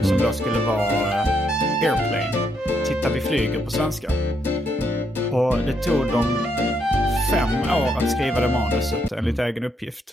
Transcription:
Already playing: D2
0.07 C5
0.18 D3 F3 C4 D4 A4 C5
0.39 C4 D4 A4 D5
0.52 A1 D3 F3 C4 D4 A4
0.77 F5
0.89 D3 F3 C4 D4 A4
1.12 G5
1.24 D2 D3 F3 C4 D4 A4
1.48 A5
1.60 D3 F3 C4 D4 A4
1.82 C4 D4 A4 G5
1.95 A1 D3 F3 C4 D4 A4
1.99 F5
2.21 E5
2.32 D3 F3 C4 D4 A4 D5
2.56 C5
2.65 D2 D3 F3 C4 D4 A4
3.02 D3 F3 C4 D4 A4
3.24 C4 D4 A4
3.37 A1 D3 F3 C4 D4 A4
3.73 D3 F3 C4 D4 A4
4.08 D2 D3 F3 C4 D4 A4
4.44 D3 F3 C4 D4 A4
4.66 C4 D4 A4
4.78 A1 D3 F3 C4 D4 A4
5.15 D3 F3 C4 D4 A4
5.50 G1 D3 F3 A#3 D4 G4
5.74 C5
5.87 D3 F3 A#3 D4 G4
6.08 A#3 D4 G4 D5
6.20 D2 D3 F3 A#3 D4 G4
6.44 F5
6.57 D3 F3 A#3 D4 G4
6.80 G5
6.91 G1 D3 F3 A#3 D4 G4
7.17 A5
7.27 D3 F3 A#3 D4 G4
7.47 D4 G4 F#5
7.51 A#3 G5
7.62 D2 D3 F3 A#3 D4 G4 F5
7.86 A5
8.00 D3 F3 A#3 D4 G4 G5
8.23 F5
8.32 D2 D3 F3 C4 D4 A4
8.71 D3 F3 C4 D4 A4
8.91 C4 D4 A4
9.03 A1

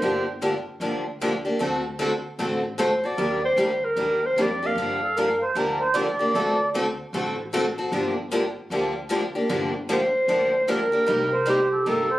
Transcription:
Already playing: C5
0.02 G1 D3 F3 A#3 D4 G4
0.42 D3 F3 A#3 D4 G4
0.80 D2 D3 F3 A#3 D4 G4
1.22 D3 F3 A#3 D4 G4
1.45 A#3 D4 G4
1.59 D2 D3 A3 C4 F#4 A4
1.99 D3 A3 C4 F#4 A4
2.39 A1 D3 A3 C4 F#4 A4
2.78 D3 A3 C4 F#4 A4 C5
3.04 C4 F#4 A4 D5
3.18 D#2 D#3 G3 A#3 D4 G4
3.45 C5
3.56 D2 D#3 G3 A#3 D4 G4
3.85 A#4
3.96 D#2 D#3 G3 A#3 D4 G4
4.26 C5
4.36 F2 D#3 G3 A#3 D4 G4
4.42 D5
4.63 A#3 D4 G4 F5
4.75 G2 D3 F3 A#3 D4 G4
5.02 A4
5.16 D3 F3 A#3 D4 G4 A#4
5.42 C5
5.55 D2 D3 F3 A#3 D4 G4 A#4
5.80 C5
5.94 D3 F3 A#3 D4 G4 D5
6.19 A#3 D4 G4
6.34 D2 D3 A3 C4 F#4 A4
6.75 D3 A3 C4 F#4 A4
7.13 A1 D3 A3 C4 F#4 A4
7.53 D3 A3 C4 F#4 A4
7.78 C4 F#4 A4
7.92 G1 D3 F3 A#3 D4 G4
8.31 D3 F3 A#3 D4 G4
8.70 D2 D3 F3 A#3 D4 G4
9.09 D3 F3 A#3 D4 G4
9.35 A#3 D4 G4
9.49 G1 D3 F3 A#3 D4 G4
9.89 D3 F3 A#3 D4 G4
9.93 C5
10.28 D2 D3 F3 A#3 D4 G4
10.68 D3 F3 A#3 D4 G4 A#4
10.92 A#3 D4 G4
11.06 C2 C3 G3 A#3 D#4 G4
11.32 C5
11.46 C3 G3 A#3 D#4 G4
11.71 A4
11.86 G1 C3 G3 A#3 D#4 G4 A4 A#4
12.10 C5

